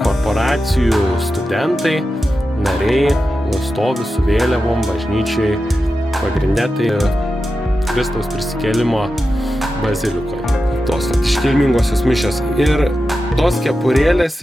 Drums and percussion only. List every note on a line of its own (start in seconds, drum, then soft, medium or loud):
0.05 kick loud
0.05 closed hi-hat medium
0.05 crash loud
0.48 closed hi-hat medium
0.70 kick loud
0.92 clap loud
0.92 closed hi-hat medium
1.35 closed hi-hat medium
1.79 closed hi-hat medium
2.22 kick medium
2.22 closed hi-hat medium
2.66 clap loud
2.66 closed hi-hat medium
2.89 cross-stick medium
3.09 kick loud
3.09 closed hi-hat medium
3.53 closed hi-hat medium
3.96 closed hi-hat medium
4.18 kick loud
4.40 clap loud
4.40 closed hi-hat medium
4.83 closed hi-hat medium
5.26 closed hi-hat medium
5.70 kick loud
5.70 closed hi-hat medium
6.14 clap loud
6.14 closed hi-hat medium
6.35 kick medium
6.35 cross-stick medium
6.57 closed hi-hat medium
7.00 kick loud
7.00 closed hi-hat medium
7.44 closed hi-hat medium
7.66 kick loud
7.87 clap loud
7.87 closed hi-hat medium
8.30 closed hi-hat medium
8.74 closed hi-hat medium
9.18 kick medium
9.18 closed hi-hat medium
9.62 clap loud
9.62 closed hi-hat medium
9.84 cross-stick medium
10.05 closed hi-hat medium
10.48 kick loud
10.48 closed hi-hat medium
10.92 closed hi-hat soft
11.13 kick loud
11.13 closed hi-hat medium
11.35 clap loud
11.35 closed hi-hat medium
11.79 kick medium
11.79 closed hi-hat medium
12.22 closed hi-hat medium
12.66 kick medium
12.66 closed hi-hat medium
13.10 clap loud
13.10 closed hi-hat medium
13.31 kick medium
13.31 cross-stick medium
13.53 open hi-hat medium
13.96 kick loud
13.96 closed hi-hat medium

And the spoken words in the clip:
korporacijų studentai, nariai stovi su vėliavom bažnyčiai pagrindė tai Kristaus prisikėlimo bazilikoje. Tos vat iškilmingosios mišės. Ir tos kepurėlės